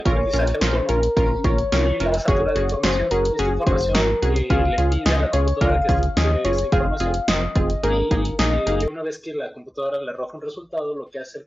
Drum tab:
HH |x-xxx-xxx-xxx-xx|x-xxx-xxx-xxx-xx|x-xxx-xxx-xxx-xx|x-xxx-xxx-xxx-xx|
SD |----o-------o---|----o-------o---|----o-------o---|----o-------o---|
BD |o-------o-o-----|o---------o-----|o-------o-o-----|o-----o---o-----|